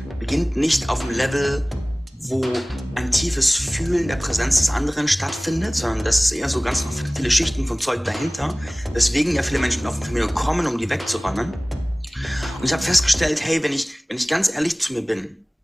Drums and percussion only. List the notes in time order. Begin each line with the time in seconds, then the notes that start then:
0.11 kick
0.28 kick, closed hi-hat
0.64 closed hi-hat
0.82 kick
1.00 snare, closed hi-hat
1.18 mid tom
1.36 closed hi-hat
1.45 kick
1.71 kick, closed hi-hat
2.07 closed hi-hat
2.25 mid tom
2.34 mid tom
2.43 snare, closed hi-hat
2.52 mid tom
2.78 closed hi-hat
2.96 kick
3.14 kick, closed hi-hat
3.50 closed hi-hat
3.68 kick, closed hi-hat, mid tom
3.77 mid tom
3.86 closed hi-hat
4.03 mid tom
4.21 closed hi-hat
4.30 kick, snare
4.57 kick, closed hi-hat
4.93 closed hi-hat
5.11 mid tom
5.20 mid tom
5.29 snare, closed hi-hat
5.37 mid tom
5.64 closed hi-hat
5.82 kick
6.00 kick, closed hi-hat
6.36 closed hi-hat
6.53 kick
6.71 snare, closed hi-hat
6.89 mid tom
7.07 closed hi-hat
7.16 kick
7.43 kick, closed hi-hat
7.79 closed hi-hat
7.96 mid tom
8.05 mid tom
8.14 snare, closed hi-hat
8.23 mid tom
8.50 closed hi-hat
8.68 kick
8.86 kick, closed hi-hat
9.22 closed hi-hat
9.26 closed hi-hat
9.30 closed hi-hat
9.35 closed hi-hat
9.39 kick, closed hi-hat
9.57 snare, closed hi-hat
9.75 mid tom
9.93 closed hi-hat
10.02 kick
10.28 kick, closed hi-hat
10.64 closed hi-hat
10.82 mid tom
10.91 mid tom
11.00 snare, closed hi-hat
11.09 mid tom
11.36 closed hi-hat
11.53 kick
11.71 kick, closed hi-hat
12.07 closed hi-hat
12.25 kick
12.43 snare, closed hi-hat
12.79 closed hi-hat
12.87 kick
13.14 kick, closed hi-hat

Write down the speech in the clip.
beginnt nicht auf dem Level, wo ein tiefes Fühlen der Präsenz des anderen stattfindet, sondern das ist eher so ganz noch viele Schichten von Zeug dahinter. Deswegen ja viele Menschen auf den Camino kommen, um die wegzuräumen. Und ich habe festgestellt, hey, wenn ich, wenn ich ganz ehrlich zu mir bin,